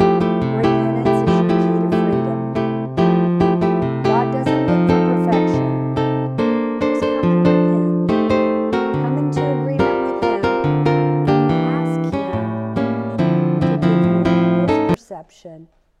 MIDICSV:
0, 0, Header, 1, 2, 480
1, 0, Start_track
1, 0, Key_signature, -1, "major"
1, 0, Tempo, 425532
1, 1440, Time_signature, 4, 2, 24, 8
1, 16855, End_track
2, 0, Start_track
2, 0, Title_t, "Nylon-string guitar"
2, 0, Program_c, 0, 24
2, 0, Note_on_c, 0, 53, 60
2, 0, Note_on_c, 0, 57, 55
2, 0, Note_on_c, 0, 64, 50
2, 5, Note_on_c, 0, 67, 61
2, 199, Note_off_c, 0, 57, 0
2, 200, Note_off_c, 0, 64, 0
2, 204, Note_off_c, 0, 67, 0
2, 231, Note_on_c, 0, 57, 56
2, 237, Note_on_c, 0, 64, 53
2, 241, Note_on_c, 0, 67, 60
2, 452, Note_off_c, 0, 53, 0
2, 469, Note_on_c, 0, 48, 65
2, 677, Note_off_c, 0, 57, 0
2, 679, Note_off_c, 0, 64, 0
2, 682, Note_off_c, 0, 67, 0
2, 715, Note_on_c, 0, 57, 55
2, 719, Note_on_c, 0, 64, 59
2, 726, Note_on_c, 0, 67, 61
2, 1159, Note_off_c, 0, 57, 0
2, 1162, Note_off_c, 0, 64, 0
2, 1163, Note_off_c, 0, 67, 0
2, 1188, Note_on_c, 0, 57, 51
2, 1193, Note_on_c, 0, 64, 53
2, 1200, Note_on_c, 0, 67, 54
2, 1396, Note_off_c, 0, 57, 0
2, 1398, Note_off_c, 0, 64, 0
2, 1402, Note_off_c, 0, 67, 0
2, 1411, Note_off_c, 0, 48, 0
2, 1429, Note_on_c, 0, 53, 58
2, 1436, Note_on_c, 0, 57, 48
2, 1443, Note_on_c, 0, 67, 55
2, 1444, Note_on_c, 0, 64, 51
2, 1578, Note_off_c, 0, 57, 0
2, 1579, Note_off_c, 0, 64, 0
2, 1583, Note_off_c, 0, 67, 0
2, 1681, Note_on_c, 0, 57, 52
2, 1686, Note_on_c, 0, 64, 57
2, 1692, Note_on_c, 0, 67, 59
2, 2122, Note_off_c, 0, 57, 0
2, 2125, Note_off_c, 0, 64, 0
2, 2128, Note_off_c, 0, 67, 0
2, 2165, Note_on_c, 0, 57, 52
2, 2170, Note_on_c, 0, 64, 55
2, 2174, Note_on_c, 0, 67, 56
2, 2373, Note_off_c, 0, 53, 0
2, 2397, Note_on_c, 0, 48, 58
2, 2845, Note_off_c, 0, 57, 0
2, 2847, Note_off_c, 0, 64, 0
2, 2849, Note_off_c, 0, 67, 0
2, 2880, Note_on_c, 0, 57, 46
2, 2887, Note_on_c, 0, 64, 47
2, 2890, Note_on_c, 0, 67, 53
2, 3203, Note_off_c, 0, 57, 0
2, 3207, Note_off_c, 0, 64, 0
2, 3207, Note_off_c, 0, 67, 0
2, 3336, Note_off_c, 0, 48, 0
2, 3355, Note_on_c, 0, 53, 63
2, 3359, Note_on_c, 0, 57, 45
2, 3361, Note_on_c, 0, 64, 48
2, 3367, Note_on_c, 0, 67, 55
2, 3669, Note_off_c, 0, 57, 0
2, 3671, Note_off_c, 0, 64, 0
2, 3672, Note_off_c, 0, 67, 0
2, 3836, Note_on_c, 0, 57, 47
2, 3843, Note_on_c, 0, 64, 52
2, 3844, Note_on_c, 0, 67, 57
2, 3980, Note_off_c, 0, 57, 0
2, 3982, Note_off_c, 0, 64, 0
2, 3984, Note_off_c, 0, 67, 0
2, 4076, Note_on_c, 0, 57, 53
2, 4083, Note_on_c, 0, 64, 53
2, 4089, Note_on_c, 0, 67, 58
2, 4296, Note_off_c, 0, 53, 0
2, 4310, Note_on_c, 0, 48, 64
2, 4522, Note_off_c, 0, 57, 0
2, 4524, Note_off_c, 0, 64, 0
2, 4527, Note_off_c, 0, 67, 0
2, 4560, Note_on_c, 0, 57, 50
2, 4564, Note_on_c, 0, 64, 57
2, 4570, Note_on_c, 0, 67, 61
2, 5003, Note_off_c, 0, 57, 0
2, 5005, Note_off_c, 0, 64, 0
2, 5008, Note_off_c, 0, 67, 0
2, 5032, Note_on_c, 0, 60, 54
2, 5037, Note_on_c, 0, 63, 48
2, 5044, Note_on_c, 0, 69, 51
2, 5253, Note_off_c, 0, 48, 0
2, 5279, Note_on_c, 0, 53, 62
2, 5479, Note_off_c, 0, 60, 0
2, 5481, Note_off_c, 0, 63, 0
2, 5485, Note_off_c, 0, 69, 0
2, 5512, Note_on_c, 0, 60, 58
2, 5521, Note_on_c, 0, 63, 51
2, 5522, Note_on_c, 0, 69, 62
2, 5960, Note_off_c, 0, 60, 0
2, 5962, Note_off_c, 0, 63, 0
2, 5964, Note_off_c, 0, 69, 0
2, 6000, Note_on_c, 0, 60, 58
2, 6005, Note_on_c, 0, 63, 60
2, 6010, Note_on_c, 0, 69, 58
2, 6217, Note_off_c, 0, 53, 0
2, 6244, Note_on_c, 0, 48, 64
2, 6683, Note_off_c, 0, 60, 0
2, 6686, Note_off_c, 0, 63, 0
2, 6688, Note_off_c, 0, 69, 0
2, 6725, Note_on_c, 0, 60, 46
2, 6733, Note_on_c, 0, 63, 52
2, 6734, Note_on_c, 0, 69, 52
2, 7047, Note_off_c, 0, 60, 0
2, 7050, Note_off_c, 0, 63, 0
2, 7051, Note_off_c, 0, 69, 0
2, 7180, Note_off_c, 0, 48, 0
2, 7200, Note_on_c, 0, 58, 62
2, 7205, Note_on_c, 0, 62, 48
2, 7207, Note_on_c, 0, 69, 50
2, 7212, Note_on_c, 0, 72, 55
2, 7645, Note_off_c, 0, 62, 0
2, 7647, Note_off_c, 0, 69, 0
2, 7649, Note_off_c, 0, 72, 0
2, 7679, Note_on_c, 0, 62, 49
2, 7685, Note_on_c, 0, 69, 53
2, 7690, Note_on_c, 0, 72, 63
2, 7883, Note_off_c, 0, 62, 0
2, 7886, Note_off_c, 0, 69, 0
2, 7888, Note_off_c, 0, 72, 0
2, 7914, Note_on_c, 0, 62, 52
2, 7920, Note_on_c, 0, 69, 56
2, 7926, Note_on_c, 0, 72, 63
2, 8138, Note_off_c, 0, 58, 0
2, 8157, Note_on_c, 0, 53, 64
2, 8361, Note_off_c, 0, 62, 0
2, 8364, Note_off_c, 0, 69, 0
2, 8365, Note_off_c, 0, 72, 0
2, 8402, Note_on_c, 0, 62, 59
2, 8410, Note_on_c, 0, 72, 62
2, 8411, Note_on_c, 0, 69, 57
2, 9085, Note_off_c, 0, 62, 0
2, 9087, Note_off_c, 0, 69, 0
2, 9089, Note_off_c, 0, 72, 0
2, 9097, Note_off_c, 0, 53, 0
2, 9122, Note_on_c, 0, 63, 49
2, 9123, Note_on_c, 0, 57, 65
2, 9126, Note_on_c, 0, 67, 47
2, 9131, Note_on_c, 0, 72, 55
2, 9324, Note_off_c, 0, 63, 0
2, 9327, Note_off_c, 0, 67, 0
2, 9329, Note_off_c, 0, 72, 0
2, 9356, Note_on_c, 0, 63, 60
2, 9366, Note_on_c, 0, 67, 58
2, 9367, Note_on_c, 0, 72, 59
2, 9802, Note_off_c, 0, 63, 0
2, 9804, Note_off_c, 0, 67, 0
2, 9807, Note_off_c, 0, 72, 0
2, 9843, Note_on_c, 0, 60, 61
2, 9848, Note_on_c, 0, 66, 58
2, 9854, Note_on_c, 0, 70, 63
2, 10060, Note_off_c, 0, 57, 0
2, 10081, Note_on_c, 0, 50, 63
2, 10525, Note_off_c, 0, 60, 0
2, 10528, Note_off_c, 0, 66, 0
2, 10529, Note_off_c, 0, 70, 0
2, 10562, Note_on_c, 0, 60, 51
2, 10567, Note_on_c, 0, 66, 49
2, 10575, Note_on_c, 0, 70, 51
2, 10885, Note_off_c, 0, 60, 0
2, 10888, Note_off_c, 0, 66, 0
2, 10892, Note_off_c, 0, 70, 0
2, 11019, Note_off_c, 0, 50, 0
2, 11043, Note_on_c, 0, 55, 64
2, 11043, Note_on_c, 0, 60, 49
2, 11049, Note_on_c, 0, 65, 43
2, 11055, Note_on_c, 0, 70, 56
2, 11484, Note_off_c, 0, 60, 0
2, 11488, Note_off_c, 0, 65, 0
2, 11491, Note_off_c, 0, 70, 0
2, 11527, Note_on_c, 0, 60, 51
2, 11531, Note_on_c, 0, 65, 46
2, 11537, Note_on_c, 0, 70, 57
2, 11666, Note_off_c, 0, 60, 0
2, 11669, Note_off_c, 0, 65, 0
2, 11670, Note_off_c, 0, 70, 0
2, 11766, Note_on_c, 0, 60, 50
2, 11772, Note_on_c, 0, 65, 55
2, 11775, Note_on_c, 0, 70, 63
2, 11980, Note_off_c, 0, 55, 0
2, 12002, Note_on_c, 0, 50, 61
2, 12206, Note_off_c, 0, 60, 0
2, 12210, Note_off_c, 0, 65, 0
2, 12210, Note_off_c, 0, 70, 0
2, 12244, Note_on_c, 0, 60, 55
2, 12249, Note_on_c, 0, 65, 57
2, 12253, Note_on_c, 0, 70, 60
2, 12686, Note_off_c, 0, 60, 0
2, 12687, Note_off_c, 0, 65, 0
2, 12690, Note_off_c, 0, 70, 0
2, 12714, Note_on_c, 0, 58, 52
2, 12721, Note_on_c, 0, 62, 52
2, 12727, Note_on_c, 0, 67, 53
2, 12938, Note_off_c, 0, 50, 0
2, 12965, Note_on_c, 0, 52, 64
2, 13640, Note_off_c, 0, 58, 0
2, 13644, Note_off_c, 0, 62, 0
2, 13647, Note_off_c, 0, 67, 0
2, 13671, Note_off_c, 0, 52, 0
2, 13675, Note_on_c, 0, 55, 54
2, 13687, Note_on_c, 0, 61, 63
2, 13909, Note_on_c, 0, 45, 65
2, 14361, Note_off_c, 0, 55, 0
2, 14367, Note_off_c, 0, 61, 0
2, 14393, Note_on_c, 0, 55, 46
2, 14400, Note_on_c, 0, 58, 51
2, 14406, Note_on_c, 0, 61, 55
2, 14852, Note_off_c, 0, 45, 0
2, 14859, Note_off_c, 0, 55, 0
2, 14862, Note_off_c, 0, 58, 0
2, 14864, Note_off_c, 0, 61, 0
2, 14872, Note_on_c, 0, 50, 66
2, 14875, Note_on_c, 0, 53, 51
2, 14877, Note_on_c, 0, 60, 49
2, 14884, Note_on_c, 0, 64, 55
2, 15320, Note_off_c, 0, 53, 0
2, 15322, Note_off_c, 0, 60, 0
2, 15324, Note_off_c, 0, 64, 0
2, 15355, Note_on_c, 0, 53, 55
2, 15364, Note_on_c, 0, 60, 50
2, 15366, Note_on_c, 0, 64, 53
2, 15500, Note_off_c, 0, 53, 0
2, 15502, Note_off_c, 0, 60, 0
2, 15505, Note_off_c, 0, 64, 0
2, 15592, Note_on_c, 0, 53, 57
2, 15600, Note_on_c, 0, 60, 60
2, 15606, Note_on_c, 0, 64, 67
2, 15813, Note_off_c, 0, 50, 0
2, 15834, Note_on_c, 0, 45, 65
2, 16039, Note_off_c, 0, 53, 0
2, 16041, Note_off_c, 0, 60, 0
2, 16046, Note_off_c, 0, 64, 0
2, 16075, Note_on_c, 0, 53, 60
2, 16078, Note_on_c, 0, 60, 55
2, 16080, Note_on_c, 0, 64, 62
2, 16520, Note_off_c, 0, 53, 0
2, 16521, Note_off_c, 0, 60, 0
2, 16523, Note_off_c, 0, 64, 0
2, 16556, Note_on_c, 0, 61, 50
2, 16564, Note_on_c, 0, 63, 55
2, 16567, Note_on_c, 0, 69, 61
2, 16773, Note_off_c, 0, 45, 0
2, 16795, Note_on_c, 0, 53, 60
2, 16855, Note_off_c, 0, 53, 0
2, 16855, Note_off_c, 0, 61, 0
2, 16855, Note_off_c, 0, 63, 0
2, 16855, Note_off_c, 0, 69, 0
2, 16855, End_track
0, 0, End_of_file